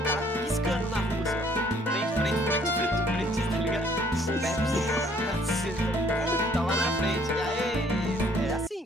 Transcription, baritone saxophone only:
0.05 0.21 D3 loud
0.35 0.51 D3 medium
0.65 0.81 F3 medium
0.95 1.11 F3 medium
1.25 1.41 D3 loud
1.56 1.72 E3 loud
1.86 2.02 E3 medium
2.16 2.32 E3 medium
2.46 2.62 D3 loud
2.77 2.93 D3 medium
3.07 3.23 F3 medium
3.38 3.54 F3 medium
3.68 3.83 D3 medium
3.98 4.14 E3 medium
4.28 4.44 E3 medium
4.57 4.73 E3 medium
4.88 5.04 D3 loud
5.18 5.34 D3 medium
5.48 5.64 F3 medium
5.78 5.94 F3 medium
6.09 6.25 D3 loud
6.39 6.55 E3 medium
6.69 6.85 E3 medium
6.99 7.15 E3 medium
7.29 7.45 D3 loud
7.59 7.75 D3 medium
7.90 8.06 F3 medium
8.20 8.36 F3 medium

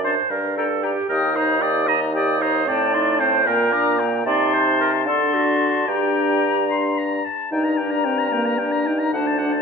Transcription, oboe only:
0.06 0.15 A5 soft
0.58 0.67 G5 soft
0.83 0.92 G5 soft
1.08 1.37 G5 soft
1.36 1.63 D#5 soft
1.62 1.89 G5 soft
1.87 2.14 D#5 soft
2.15 2.43 G5 soft
2.42 2.68 D#5 soft
2.68 2.96 G5 medium
2.95 3.21 A5 soft
3.20 3.46 G5 soft
3.46 3.75 G5 soft
3.73 4.00 A#5 soft
3.99 4.25 G5 soft
4.26 5.02 A5 medium
5.06 5.90 A5 soft
5.88 6.65 G5 soft
6.70 7.00 C6 medium
6.98 7.26 A#5 soft
7.25 7.51 A5 soft
7.52 7.66 G5 soft
7.64 7.79 A#5 soft
7.77 7.92 G5 soft
7.91 8.06 A#5 soft
8.04 8.20 G5 soft
8.19 8.34 A#5 soft
8.32 8.47 G5 soft
8.45 8.60 A#5 soft
8.58 8.73 G5 soft
8.72 8.88 A#5 soft
8.87 9.01 G5 soft
8.99 9.12 A#5 soft
9.13 9.28 F#5 soft
9.27 9.40 A5 soft
9.38 9.54 F#5 soft
9.52 9.62 A5 soft

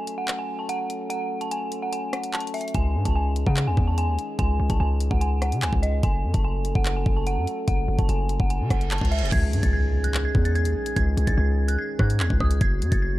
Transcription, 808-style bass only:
2.75 2.97 C#2 loud
2.95 3.05 G#2 loud
3.05 3.45 C#2 loud
3.47 3.69 C#3 loud
3.67 3.77 D#2 loud
3.77 4.10 E2 loud
4.08 4.18 D#2 loud
4.39 4.59 C#2 loud
4.60 4.69 C#2 loud
4.70 4.79 C2 loud
4.80 5.10 C#2 loud
5.11 5.54 C#2 loud
5.52 5.64 C#3 loud
5.62 5.72 C#2 loud
5.73 6.02 C#2 loud
6.03 6.25 F#1 loud
6.24 6.34 F#2 loud
6.34 6.74 F#1 loud
6.75 7.05 F#1 loud
7.06 7.38 F#1 loud
7.37 7.47 F#2 loud
7.68 7.88 F#1 loud
7.88 7.98 F#1 loud
7.99 8.08 F#1 loud
8.09 8.38 F#1 loud
8.40 8.62 F#1 loud
8.60 8.70 C#3 loud
8.70 9.00 F#1 loud
9.01 9.23 C#2 loud
9.22 9.32 E1 loud
9.32 9.54 C#2 loud
9.53 9.62 G#2 loud
9.63 10.32 C#2 loud
10.35 10.67 E2 loud
10.66 10.75 D#2 loud
10.97 11.16 C#2 loud
11.17 11.27 C#2 loud
11.27 11.37 C2 loud
11.38 11.77 C#2 loud
11.99 12.21 G#2 loud
12.20 12.30 E2 loud
12.30 12.40 C#2 loud
12.40 12.60 C#2 loud
12.61 12.83 F#1 loud
12.81 12.91 F#2 loud
12.92 13.18 F#1 loud

